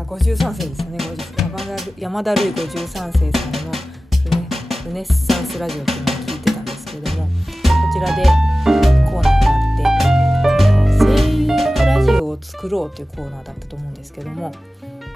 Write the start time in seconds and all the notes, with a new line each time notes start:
0.21 kick
0.40 mid tom
0.60 hi-hat pedal, mid tom
0.79 mid tom
0.99 snare
1.19 snare
1.38 floor tom
1.58 snare
1.77 snare, hi-hat pedal
2.36 snare
2.56 snare
2.76 snare
2.95 hi-hat pedal
3.15 kick
3.34 snare
3.53 snare
3.73 snare
4.12 kick, hi-hat pedal
4.32 mid tom
4.51 snare
4.70 snare
5.10 kick
5.29 snare, hi-hat pedal
5.49 snare
5.69 snare
5.88 snare
6.07 snare
6.28 snare
6.47 hi-hat pedal, high tom
6.66 snare
6.86 snare
7.06 F2, brush sweep, snare
7.47 muted upright bass stroke
7.64 D#2, snare, hi-hat pedal
7.70 A#5
8.06 G#5, snare
8.24 D2, brush sweep, snare
8.28 A5
8.66 A3 D4 D#4 G4 F5
8.82 C2 D#5, snare, hi-hat pedal
9.02 A1
9.21 F1, snare
9.25 G5
9.41 A1, brush sweep, snare
9.46 A5
9.85 G5
9.99 F1, snare, hi-hat pedal
10.04 F5
10.44 D5
10.59 G1, brush sweep, snare
10.64 D#5
11.00 A3 D4 D#4 G4
11.17 A#1, snare, hi-hat pedal
11.49 F5
11.58 muted upright bass stroke, snare
11.65 D#5
11.76 C2 E5, brush sweep, snare
11.96 G4
12.08 A#4